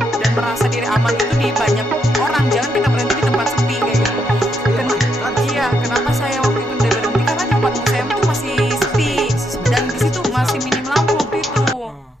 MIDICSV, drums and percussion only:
0, 0, Header, 1, 2, 480
1, 0, Start_track
1, 0, Key_signature, 5, "minor"
1, 0, Tempo, 476190
1, 728, Time_signature, 4, 2, 24, 8
1, 11823, End_track
2, 0, Start_track
2, 0, Title_t, "Drums"
2, 133, Note_on_c, 9, 69, 34
2, 233, Note_off_c, 9, 69, 0
2, 247, Note_on_c, 9, 48, 44
2, 248, Note_on_c, 9, 26, 88
2, 248, Note_on_c, 9, 69, 49
2, 347, Note_off_c, 9, 48, 0
2, 348, Note_off_c, 9, 26, 0
2, 348, Note_off_c, 9, 69, 0
2, 612, Note_on_c, 9, 37, 56
2, 612, Note_on_c, 9, 48, 42
2, 613, Note_on_c, 9, 69, 35
2, 713, Note_off_c, 9, 37, 0
2, 713, Note_off_c, 9, 48, 0
2, 714, Note_off_c, 9, 69, 0
2, 727, Note_on_c, 9, 69, 45
2, 828, Note_off_c, 9, 69, 0
2, 853, Note_on_c, 9, 69, 26
2, 954, Note_off_c, 9, 69, 0
2, 967, Note_on_c, 9, 48, 44
2, 967, Note_on_c, 9, 76, 58
2, 1068, Note_off_c, 9, 48, 0
2, 1068, Note_off_c, 9, 76, 0
2, 1093, Note_on_c, 9, 69, 37
2, 1194, Note_off_c, 9, 69, 0
2, 1207, Note_on_c, 9, 26, 82
2, 1207, Note_on_c, 9, 69, 46
2, 1308, Note_off_c, 9, 26, 0
2, 1308, Note_off_c, 9, 69, 0
2, 1333, Note_on_c, 9, 48, 41
2, 1333, Note_on_c, 9, 69, 26
2, 1433, Note_off_c, 9, 48, 0
2, 1434, Note_off_c, 9, 69, 0
2, 1573, Note_on_c, 9, 56, 73
2, 1573, Note_on_c, 9, 69, 36
2, 1673, Note_off_c, 9, 56, 0
2, 1674, Note_off_c, 9, 69, 0
2, 1687, Note_on_c, 9, 48, 41
2, 1687, Note_on_c, 9, 69, 43
2, 1788, Note_off_c, 9, 48, 0
2, 1788, Note_off_c, 9, 69, 0
2, 2052, Note_on_c, 9, 48, 42
2, 2053, Note_on_c, 9, 69, 36
2, 2153, Note_off_c, 9, 48, 0
2, 2153, Note_off_c, 9, 69, 0
2, 2166, Note_on_c, 9, 26, 89
2, 2166, Note_on_c, 9, 69, 48
2, 2267, Note_off_c, 9, 26, 0
2, 2267, Note_off_c, 9, 69, 0
2, 2292, Note_on_c, 9, 76, 59
2, 2393, Note_off_c, 9, 76, 0
2, 2407, Note_on_c, 9, 48, 43
2, 2508, Note_off_c, 9, 48, 0
2, 2532, Note_on_c, 9, 69, 34
2, 2633, Note_off_c, 9, 69, 0
2, 2647, Note_on_c, 9, 69, 44
2, 2748, Note_off_c, 9, 69, 0
2, 2887, Note_on_c, 9, 48, 42
2, 2987, Note_off_c, 9, 48, 0
2, 3013, Note_on_c, 9, 69, 36
2, 3113, Note_off_c, 9, 69, 0
2, 3126, Note_on_c, 9, 37, 53
2, 3127, Note_on_c, 9, 26, 81
2, 3127, Note_on_c, 9, 69, 47
2, 3227, Note_off_c, 9, 37, 0
2, 3228, Note_off_c, 9, 26, 0
2, 3228, Note_off_c, 9, 69, 0
2, 3251, Note_on_c, 9, 48, 40
2, 3252, Note_on_c, 9, 69, 26
2, 3352, Note_off_c, 9, 48, 0
2, 3353, Note_off_c, 9, 69, 0
2, 3366, Note_on_c, 9, 37, 57
2, 3366, Note_on_c, 9, 76, 61
2, 3467, Note_off_c, 9, 37, 0
2, 3467, Note_off_c, 9, 76, 0
2, 3490, Note_on_c, 9, 56, 70
2, 3493, Note_on_c, 9, 69, 36
2, 3590, Note_off_c, 9, 56, 0
2, 3594, Note_off_c, 9, 69, 0
2, 3607, Note_on_c, 9, 48, 42
2, 3607, Note_on_c, 9, 69, 45
2, 3707, Note_off_c, 9, 48, 0
2, 3708, Note_off_c, 9, 69, 0
2, 3972, Note_on_c, 9, 48, 42
2, 3973, Note_on_c, 9, 69, 35
2, 4073, Note_off_c, 9, 48, 0
2, 4074, Note_off_c, 9, 69, 0
2, 4087, Note_on_c, 9, 26, 87
2, 4087, Note_on_c, 9, 69, 49
2, 4188, Note_off_c, 9, 26, 0
2, 4188, Note_off_c, 9, 69, 0
2, 4327, Note_on_c, 9, 48, 42
2, 4427, Note_off_c, 9, 48, 0
2, 4453, Note_on_c, 9, 37, 58
2, 4453, Note_on_c, 9, 69, 36
2, 4553, Note_off_c, 9, 37, 0
2, 4554, Note_off_c, 9, 69, 0
2, 4567, Note_on_c, 9, 69, 47
2, 4668, Note_off_c, 9, 69, 0
2, 4692, Note_on_c, 9, 48, 39
2, 4692, Note_on_c, 9, 76, 63
2, 4793, Note_off_c, 9, 48, 0
2, 4793, Note_off_c, 9, 76, 0
2, 4933, Note_on_c, 9, 69, 39
2, 5034, Note_off_c, 9, 69, 0
2, 5047, Note_on_c, 9, 26, 81
2, 5047, Note_on_c, 9, 48, 39
2, 5047, Note_on_c, 9, 69, 48
2, 5148, Note_off_c, 9, 26, 0
2, 5148, Note_off_c, 9, 48, 0
2, 5148, Note_off_c, 9, 69, 0
2, 5173, Note_on_c, 9, 69, 27
2, 5274, Note_off_c, 9, 69, 0
2, 5412, Note_on_c, 9, 48, 39
2, 5412, Note_on_c, 9, 56, 73
2, 5412, Note_on_c, 9, 69, 37
2, 5513, Note_off_c, 9, 48, 0
2, 5513, Note_off_c, 9, 56, 0
2, 5513, Note_off_c, 9, 69, 0
2, 5526, Note_on_c, 9, 69, 46
2, 5627, Note_off_c, 9, 69, 0
2, 5766, Note_on_c, 9, 48, 38
2, 5867, Note_off_c, 9, 48, 0
2, 5892, Note_on_c, 9, 69, 35
2, 5993, Note_off_c, 9, 69, 0
2, 6007, Note_on_c, 9, 26, 85
2, 6007, Note_on_c, 9, 69, 49
2, 6007, Note_on_c, 9, 76, 62
2, 6107, Note_off_c, 9, 76, 0
2, 6108, Note_off_c, 9, 26, 0
2, 6108, Note_off_c, 9, 69, 0
2, 6132, Note_on_c, 9, 48, 40
2, 6232, Note_off_c, 9, 48, 0
2, 6373, Note_on_c, 9, 69, 37
2, 6474, Note_off_c, 9, 69, 0
2, 6487, Note_on_c, 9, 48, 37
2, 6487, Note_on_c, 9, 69, 48
2, 6587, Note_off_c, 9, 48, 0
2, 6588, Note_off_c, 9, 69, 0
2, 6852, Note_on_c, 9, 48, 39
2, 6853, Note_on_c, 9, 69, 40
2, 6953, Note_off_c, 9, 48, 0
2, 6954, Note_off_c, 9, 69, 0
2, 6967, Note_on_c, 9, 26, 81
2, 6967, Note_on_c, 9, 37, 60
2, 6967, Note_on_c, 9, 69, 50
2, 7068, Note_off_c, 9, 26, 0
2, 7068, Note_off_c, 9, 37, 0
2, 7068, Note_off_c, 9, 69, 0
2, 7094, Note_on_c, 9, 69, 28
2, 7194, Note_off_c, 9, 69, 0
2, 7207, Note_on_c, 9, 37, 63
2, 7207, Note_on_c, 9, 48, 41
2, 7308, Note_off_c, 9, 37, 0
2, 7308, Note_off_c, 9, 48, 0
2, 7333, Note_on_c, 9, 56, 74
2, 7333, Note_on_c, 9, 76, 67
2, 7334, Note_on_c, 9, 69, 41
2, 7434, Note_off_c, 9, 56, 0
2, 7434, Note_off_c, 9, 76, 0
2, 7435, Note_off_c, 9, 69, 0
2, 7449, Note_on_c, 9, 69, 48
2, 7550, Note_off_c, 9, 69, 0
2, 7572, Note_on_c, 9, 48, 40
2, 7673, Note_off_c, 9, 48, 0
2, 7814, Note_on_c, 9, 69, 37
2, 7915, Note_off_c, 9, 69, 0
2, 7927, Note_on_c, 9, 48, 40
2, 7928, Note_on_c, 9, 26, 87
2, 7928, Note_on_c, 9, 69, 51
2, 8028, Note_off_c, 9, 48, 0
2, 8029, Note_off_c, 9, 26, 0
2, 8029, Note_off_c, 9, 69, 0
2, 8293, Note_on_c, 9, 37, 63
2, 8293, Note_on_c, 9, 48, 38
2, 8295, Note_on_c, 9, 69, 38
2, 8394, Note_off_c, 9, 37, 0
2, 8394, Note_off_c, 9, 48, 0
2, 8395, Note_off_c, 9, 69, 0
2, 8409, Note_on_c, 9, 69, 52
2, 8510, Note_off_c, 9, 69, 0
2, 8647, Note_on_c, 9, 48, 40
2, 8647, Note_on_c, 9, 76, 64
2, 8748, Note_off_c, 9, 48, 0
2, 8748, Note_off_c, 9, 76, 0
2, 8775, Note_on_c, 9, 69, 40
2, 8875, Note_off_c, 9, 69, 0
2, 8887, Note_on_c, 9, 37, 59
2, 8888, Note_on_c, 9, 26, 89
2, 8888, Note_on_c, 9, 69, 50
2, 8988, Note_off_c, 9, 37, 0
2, 8989, Note_off_c, 9, 26, 0
2, 8989, Note_off_c, 9, 69, 0
2, 9013, Note_on_c, 9, 48, 40
2, 9015, Note_on_c, 9, 69, 28
2, 9114, Note_off_c, 9, 48, 0
2, 9116, Note_off_c, 9, 69, 0
2, 9252, Note_on_c, 9, 56, 78
2, 9254, Note_on_c, 9, 69, 39
2, 9353, Note_off_c, 9, 56, 0
2, 9355, Note_off_c, 9, 69, 0
2, 9368, Note_on_c, 9, 48, 39
2, 9369, Note_on_c, 9, 69, 50
2, 9468, Note_off_c, 9, 48, 0
2, 9470, Note_off_c, 9, 69, 0
2, 9734, Note_on_c, 9, 48, 40
2, 9734, Note_on_c, 9, 69, 38
2, 9834, Note_off_c, 9, 69, 0
2, 9835, Note_off_c, 9, 48, 0
2, 9848, Note_on_c, 9, 26, 94
2, 9848, Note_on_c, 9, 69, 51
2, 9949, Note_off_c, 9, 26, 0
2, 9949, Note_off_c, 9, 69, 0
2, 9972, Note_on_c, 9, 76, 62
2, 9974, Note_on_c, 9, 69, 27
2, 10073, Note_off_c, 9, 76, 0
2, 10074, Note_off_c, 9, 69, 0
2, 10086, Note_on_c, 9, 48, 40
2, 10187, Note_off_c, 9, 48, 0
2, 10213, Note_on_c, 9, 69, 41
2, 10314, Note_off_c, 9, 69, 0
2, 10327, Note_on_c, 9, 36, 108
2, 10328, Note_on_c, 9, 69, 52
2, 10428, Note_off_c, 9, 36, 0
2, 10428, Note_off_c, 9, 69, 0
2, 10452, Note_on_c, 9, 48, 41
2, 10553, Note_off_c, 9, 48, 0
2, 10567, Note_on_c, 9, 46, 83
2, 10668, Note_off_c, 9, 46, 0
2, 10693, Note_on_c, 9, 69, 41
2, 10794, Note_off_c, 9, 69, 0
2, 10806, Note_on_c, 9, 37, 60
2, 10807, Note_on_c, 9, 36, 112
2, 10808, Note_on_c, 9, 26, 90
2, 10808, Note_on_c, 9, 69, 52
2, 10906, Note_off_c, 9, 37, 0
2, 10908, Note_off_c, 9, 36, 0
2, 10909, Note_off_c, 9, 26, 0
2, 10909, Note_off_c, 9, 69, 0
2, 10933, Note_on_c, 9, 69, 30
2, 11034, Note_off_c, 9, 69, 0
2, 11046, Note_on_c, 9, 37, 65
2, 11046, Note_on_c, 9, 48, 42
2, 11046, Note_on_c, 9, 76, 65
2, 11047, Note_on_c, 9, 46, 85
2, 11147, Note_off_c, 9, 37, 0
2, 11147, Note_off_c, 9, 48, 0
2, 11147, Note_off_c, 9, 76, 0
2, 11148, Note_off_c, 9, 46, 0
2, 11172, Note_on_c, 9, 56, 78
2, 11173, Note_on_c, 9, 69, 39
2, 11273, Note_off_c, 9, 56, 0
2, 11274, Note_off_c, 9, 69, 0
2, 11287, Note_on_c, 9, 36, 114
2, 11288, Note_on_c, 9, 69, 51
2, 11388, Note_off_c, 9, 36, 0
2, 11388, Note_off_c, 9, 69, 0
2, 11527, Note_on_c, 9, 46, 91
2, 11628, Note_off_c, 9, 46, 0
2, 11651, Note_on_c, 9, 48, 44
2, 11653, Note_on_c, 9, 69, 39
2, 11752, Note_off_c, 9, 48, 0
2, 11754, Note_off_c, 9, 69, 0
2, 11767, Note_on_c, 9, 26, 96
2, 11767, Note_on_c, 9, 36, 115
2, 11767, Note_on_c, 9, 69, 56
2, 11823, Note_off_c, 9, 26, 0
2, 11823, Note_off_c, 9, 36, 0
2, 11823, Note_off_c, 9, 69, 0
2, 11823, End_track
0, 0, End_of_file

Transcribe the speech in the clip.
dan merasa diri aman itu di banyak orang. Jangan kita berhenti di tempat sepi kayak Betul. gitu. Kalau tempat sepi ya makin ganas tuh Iya, itu. kenapa saya waktu itu ndak berhenti karena di depan museum tuh masih Sepi, sepi, masih dan di situ masih sekarang. minim lampu waktu itu.